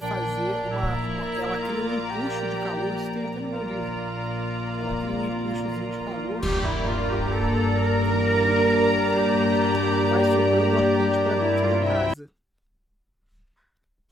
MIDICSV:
0, 0, Header, 1, 10, 480
1, 0, Start_track
1, 0, Tempo, 909091
1, 368, Time_signature, 6, 3, 24, 8
1, 855, Tempo, 960000
1, 3255, Tempo, 927357
1, 3735, Tempo, 899550
1, 6291, End_track
2, 0, Start_track
2, 0, Title_t, "Violin section"
2, 0, Program_c, 0, 48
2, 0, Note_on_c, 0, 79, 53
2, 348, Note_off_c, 0, 79, 0
2, 367, Note_on_c, 0, 82, 52
2, 1786, Note_off_c, 0, 82, 0
2, 1807, Note_on_c, 0, 82, 38
2, 3133, Note_off_c, 0, 82, 0
2, 3258, Note_on_c, 0, 82, 67
2, 6117, Note_off_c, 0, 82, 0
2, 6144, Note_on_c, 0, 79, 69
2, 6291, Note_off_c, 0, 79, 0
2, 6291, End_track
3, 0, Start_track
3, 0, Title_t, "Violin section"
3, 0, Program_c, 1, 48
3, 0, Note_on_c, 1, 74, 58
3, 342, Note_off_c, 1, 74, 0
3, 372, Note_on_c, 1, 74, 53
3, 1789, Note_off_c, 1, 74, 0
3, 1809, Note_on_c, 1, 74, 45
3, 3134, Note_off_c, 1, 74, 0
3, 3256, Note_on_c, 1, 74, 74
3, 6116, Note_off_c, 1, 74, 0
3, 6141, Note_on_c, 1, 76, 79
3, 6291, Note_off_c, 1, 76, 0
3, 6291, End_track
4, 0, Start_track
4, 0, Title_t, "Clarinet"
4, 0, Program_c, 2, 71
4, 2530, Note_on_c, 2, 65, 61
4, 3256, Note_on_c, 2, 67, 68
4, 3264, Note_off_c, 2, 65, 0
4, 3367, Note_off_c, 2, 67, 0
4, 3370, Note_on_c, 2, 64, 66
4, 3493, Note_on_c, 2, 65, 74
4, 3500, Note_off_c, 2, 64, 0
4, 3615, Note_on_c, 2, 67, 63
4, 3623, Note_off_c, 2, 65, 0
4, 3726, Note_on_c, 2, 69, 77
4, 3734, Note_off_c, 2, 67, 0
4, 3974, Note_on_c, 2, 70, 83
4, 3982, Note_off_c, 2, 69, 0
4, 4701, Note_off_c, 2, 70, 0
4, 4704, Note_on_c, 2, 67, 87
4, 5409, Note_off_c, 2, 67, 0
4, 5419, Note_on_c, 2, 67, 75
4, 5899, Note_on_c, 2, 64, 68
4, 5907, Note_off_c, 2, 67, 0
4, 6022, Note_on_c, 2, 65, 70
4, 6030, Note_off_c, 2, 64, 0
4, 6140, Note_off_c, 2, 65, 0
4, 6144, Note_on_c, 2, 64, 86
4, 6291, Note_off_c, 2, 64, 0
4, 6291, End_track
5, 0, Start_track
5, 0, Title_t, "Cello section"
5, 0, Program_c, 3, 48
5, 0, Note_on_c, 3, 46, 53
5, 345, Note_off_c, 3, 46, 0
5, 368, Note_on_c, 3, 46, 47
5, 2465, Note_off_c, 3, 46, 0
5, 2529, Note_on_c, 3, 48, 47
5, 2529, Note_on_c, 3, 65, 68
5, 2755, Note_off_c, 3, 48, 0
5, 2773, Note_on_c, 3, 50, 39
5, 3017, Note_off_c, 3, 50, 0
5, 3017, Note_on_c, 3, 53, 39
5, 3234, Note_off_c, 3, 65, 0
5, 3253, Note_on_c, 3, 67, 85
5, 3257, Note_off_c, 3, 53, 0
5, 3375, Note_off_c, 3, 67, 0
5, 3382, Note_on_c, 3, 64, 76
5, 3496, Note_on_c, 3, 65, 83
5, 3499, Note_off_c, 3, 64, 0
5, 3616, Note_off_c, 3, 65, 0
5, 3621, Note_on_c, 3, 67, 79
5, 3729, Note_on_c, 3, 69, 88
5, 3739, Note_off_c, 3, 67, 0
5, 3980, Note_off_c, 3, 69, 0
5, 3980, Note_on_c, 3, 70, 99
5, 4704, Note_off_c, 3, 70, 0
5, 4706, Note_on_c, 3, 67, 95
5, 5410, Note_off_c, 3, 67, 0
5, 5428, Note_on_c, 3, 67, 89
5, 5892, Note_off_c, 3, 67, 0
5, 5902, Note_on_c, 3, 64, 90
5, 6020, Note_off_c, 3, 64, 0
5, 6023, Note_on_c, 3, 65, 80
5, 6137, Note_on_c, 3, 64, 94
5, 6140, Note_off_c, 3, 65, 0
5, 6291, Note_off_c, 3, 64, 0
5, 6291, End_track
6, 0, Start_track
6, 0, Title_t, "Cor anglais"
6, 0, Program_c, 4, 69
6, 0, Note_on_c, 4, 62, 66
6, 365, Note_off_c, 4, 62, 0
6, 373, Note_on_c, 4, 64, 60
6, 857, Note_on_c, 4, 65, 51
6, 864, Note_off_c, 4, 64, 0
6, 1099, Note_on_c, 4, 67, 55
6, 1107, Note_off_c, 4, 65, 0
6, 1663, Note_off_c, 4, 67, 0
6, 1808, Note_on_c, 4, 65, 51
6, 2997, Note_off_c, 4, 65, 0
6, 6291, End_track
7, 0, Start_track
7, 0, Title_t, "Viola section"
7, 0, Program_c, 5, 48
7, 0, Note_on_c, 5, 58, 54
7, 364, Note_off_c, 5, 58, 0
7, 372, Note_on_c, 5, 58, 50
7, 1788, Note_off_c, 5, 58, 0
7, 1812, Note_on_c, 5, 58, 44
7, 3135, Note_off_c, 5, 58, 0
7, 3256, Note_on_c, 5, 58, 67
7, 6116, Note_off_c, 5, 58, 0
7, 6140, Note_on_c, 5, 60, 72
7, 6291, Note_off_c, 5, 60, 0
7, 6291, End_track
8, 0, Start_track
8, 0, Title_t, "French horn section"
8, 0, Program_c, 6, 60
8, 3258, Note_on_c, 6, 62, 70
8, 3260, Note_on_c, 6, 55, 70
8, 6118, Note_off_c, 6, 62, 0
8, 6119, Note_off_c, 6, 55, 0
8, 6143, Note_on_c, 6, 60, 68
8, 6146, Note_on_c, 6, 55, 68
8, 6291, Note_off_c, 6, 55, 0
8, 6291, Note_off_c, 6, 60, 0
8, 6291, End_track
9, 0, Start_track
9, 0, Title_t, "Double bass section"
9, 0, Program_c, 7, 48
9, 0, Note_on_c, 7, 34, 51
9, 344, Note_off_c, 7, 34, 0
9, 368, Note_on_c, 7, 34, 46
9, 3132, Note_off_c, 7, 34, 0
9, 3252, Note_on_c, 7, 43, 68
9, 6114, Note_off_c, 7, 43, 0
9, 6140, Note_on_c, 7, 36, 68
9, 6291, Note_off_c, 7, 36, 0
9, 6291, End_track
10, 0, Start_track
10, 0, Title_t, "Drums"
10, 3259, Note_on_c, 9, 35, 74
10, 3259, Note_on_c, 9, 49, 72
10, 3311, Note_off_c, 9, 35, 0
10, 3311, Note_off_c, 9, 49, 0
10, 6291, End_track
0, 0, End_of_file